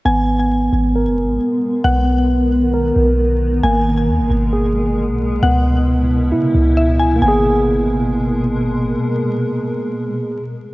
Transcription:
<<
  \new Staff \with { instrumentName = "Synth pluck" } { \time 4/4 \key gis \minor \tempo 4 = 134 gis''4 r2. | fis''4 r2. | gis''4 r2. | fis''4 r2 e''8 gis''8 |
gis''2. r4 | r1 | }
  \new Staff \with { instrumentName = "Tine electric piano" } { \time 4/4 \key gis \minor b2 ais'2 | b2 ais'2 | ais2 gis'2 | b2 e'2 |
<ais b gis'>1~ | <ais b gis'>1 | }
  \new Staff \with { instrumentName = "Ambient pad" } { \clef bass \time 4/4 \key gis \minor << { ais'1~ | ais'1~ | ais'1 | r1 |
<b, gis ais'>1~ | <b, gis ais'>1 | } \\ { <gis b>1 | <dis b>1 | <b, gis>1 | <cis e'>1 |
r1 | r1 | } >> }
  \new Staff \with { instrumentName = "808-style bass" } { \clef bass \time 4/4 \key gis \minor gis,,4. gis,,8. fis,,16. gis,,16. r4 | b,,2~ b,,8 b,,4. | gis,,4 dis,16 gis,,16 gis,,4.~ gis,,16 b,,8. | cis,2 cis8 cis,4. |
gis,,1 | r1 | }
>>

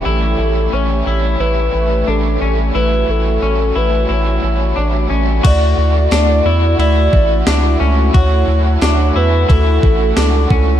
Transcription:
<<
  \new Staff \with { instrumentName = "Soft synth lead" } { \time 4/4 \key d \major \tempo 4 = 89 a'4 cis''4 b'4 a'8. r16 | b'8 a'4 b'8 cis''4. r8 | d''2 d''4. r8 | cis''4. b'8 a'4. a'8 | }
  \new Staff \with { instrumentName = "Analog synth pad" } { \time 4/4 \key d \major << { <g' cis''>1 | fis'1 | <a e' fis'>1~ | <a e' fis'>1 | } \\ { a1~ | a1 | r1 | r1 | } >> }
  \new Staff \with { instrumentName = "Clean electric guitar" } { \time 4/4 \key d \major e'4 cis'8 e'8 e'4 d'8 cis'8 | e'4 cis'8 e'8 e'4 d'8 cis'8 | fis'4 d'8 e'8 e'4 d'8 cis'8 | fis'4 d'8 e'8 e'4 d'8 cis'8 | }
  \new Staff \with { instrumentName = "Overdriven electric guitar" } { \time 4/4 \key d \major <a, e g cis' e'>8 <g cis' e'>8 <e g cis' e'>8 <g cis' e'>8 <a, e g cis' e'>8 <g cis' e'>8 <e g cis' e'>8 <g cis' e'>8 | <a, e g cis' e'>8 <g cis' e'>8 <e g cis' e'>8 <g cis' e'>8 <a, e g cis' e'>8 <g cis' e'>8 <e g cis' e'>8 <g cis' e'>8 | <d a fis'>8 <a fis'>8 <d a fis'>8 <a fis'>8 <d a fis'>8 <a fis'>8 <a fis'>8 <a cis' fis'>8 | <d a cis' fis'>8 <a cis' fis'>8 <d a cis' fis'>8 <a cis' fis'>8 <d a cis' fis'>8 <a cis' fis'>8 <a cis' fis'>8 <a cis' fis'>8 | }
  \new Staff \with { instrumentName = "Sub bass" } { \clef bass \time 4/4 \key d \major a,,8 a,,8 a,,8 a,,8 a,,8 a,,8 a,,8 a,,8 | a,,8 a,,8 a,,8 a,,8 a,,8 a,,8 a,,8 a,,8 | d,8 d,8 d,8 e,8 d,8 a,,8 cis,8 cis,8 | d,8 d,8 d,8 e,8 d,8 a,,8 cis,8 cis,8 | }
  \new DrumStaff \with { instrumentName = "Drums" } \drummode { \time 4/4 r4 r4 r4 r4 | r4 r4 r4 r4 | <cymc bd cymr>4 <cymr sn tamb>4 cymr8 bd8 <cymr sn tamb>4 | <bd cymr>4 <cymr sn tamb>4 <bd cymr>8 bd8 <cymr sn tamb>8 bd8 | }
>>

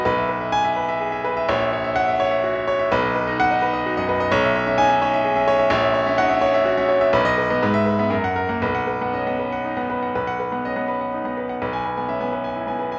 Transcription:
<<
  \new Staff \with { instrumentName = "Grand piano" } { \time 3/4 \key b \major \tempo 4 = 125 << { r4 gis''8 r4. | r4 fis''8 r4. | r4 fis''8 r4. | r4 gis''8 r4. |
r4 fis''8 r4. | r16 dis''8 r8 e''8 r8 fis''8 r16 | r16 fis''8 r2 r16 | r16 fis''8 r2 r16 |
r16 gis''8 r2 r16 | } \\ { b'16 e''16 b'16 e''8 e''16 b'16 e''16 gis'16 e''16 b'16 e''16 | cis''16 e''16 cis''16 e''8 e''16 cis''16 e''16 fis'16 e''16 cis''16 e''16 | b'16 dis''16 b'16 dis''8 dis''16 b'16 dis''16 fis'16 dis''16 b'16 dis''16 | cis''16 e''16 cis''16 e''8 e''16 cis''16 e''16 gis'16 e''16 cis''16 e''16 |
cis''16 e''16 cis''16 e''8 e''16 cis''16 e''16 fis'16 e''16 cis''16 e''16 | b'8 b'16 dis''16 b'8 b'16 e''16 ais'8 ais'16 fis''16 | b'8 b'16 fis''16 dis''16 fis''16 b'16 fis''16 dis'16 fis''16 b'16 fis''16 | b'8 b'16 fis''16 dis''16 fis''16 b'16 fis''16 dis'16 fis''16 b'16 fis''16 |
b'8 b'16 gis''16 e''16 gis''16 b'16 gis''16 e'16 gis''16 b'16 gis''16 | } >> }
  \new Staff \with { instrumentName = "Grand piano" } { \time 3/4 \key b \major b,,2. | ais,,2. | b,,8. dis'8 dis'8 r16 dis'16 fis,8 r16 | b,,8. cis'16 dis'16 cis'8 r8 cis'8 r16 |
ais,,8. cis'16 dis'16 cis'8 r8 cis'8 r16 | b,,8. b16 gis,8. b16 fis,8. ais16 | b,,8. b16 cis'16 b8 r8 b8 r16 | b,,8. b16 cis'16 b8 r8 b8 r16 |
b,,8. b16 cis'16 b8 r8 b8 r16 | }
>>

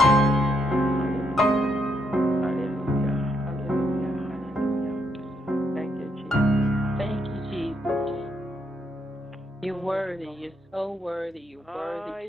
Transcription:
<<
  \new Staff \with { instrumentName = "Grand piano" } { \time 4/4 \key gis \phrygian \tempo 4 = 40 << { <bis' gis'' bis''>4 <dis'' bis'' dis'''>2. | eis'''1 | } \\ { r1 | r4 <eis' gis' cis''>2. | } >> }
  \new Staff \with { instrumentName = "Grand piano" } { \clef bass \time 4/4 \key gis \phrygian cis,8 <fis bis>8 <gis bis>8 <fis bis>8 cis,8 <fis bis>8 <gis bis>8 <fis bis>8 | <cis, gis,>1 | }
>>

